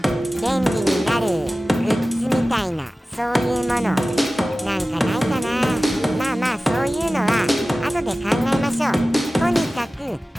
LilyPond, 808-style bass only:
\new Staff \with { instrumentName = "808-style bass" } { \clef bass \time 4/4 \key cis \minor \tempo 4 = 145 cis,4 b,,8 cis,8 e,16 cis,16 cis,4. | fis,,8 fis,,4 fis,,8 r2 | cis,4 b,,8 cis,8 r8 gis,4. | b,,8 b,,8 dis,8 b,,8. fis,16 b,,4 r8 |
cis,4 b,,8 cis,8 e,16 cis,16 cis,4. | fis,,8 fis,,4 fis,,8 r8 fis,,8 r4 | }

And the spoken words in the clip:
う便利になるグッズみたいなそういうもの。なんかないかな。まあまあそういうのは後で考えましょう。とにかく